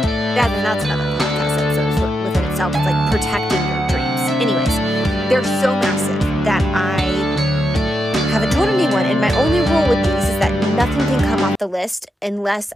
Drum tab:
HH |x-x-x-x-x-x-|x-x-x-x-x-x-|x-x-x-x-x-x-|x-x-x-x-x-x-|
SD |------o-----|------o-----|------o-----|------o-----|
BD |o-o-------o-|o---o---o---|o-o-----o-o-|o---o---o---|

HH |x-x-x-x-x-x-|
SD |-------o-o-o|
BD |ooooooo-o-o-|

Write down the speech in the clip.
and that's another podcast episode within itself. It's like protecting your dreams. Anyways, they're so massive that I haven't told anyone. And my only rule with these is that nothing can come off the list unless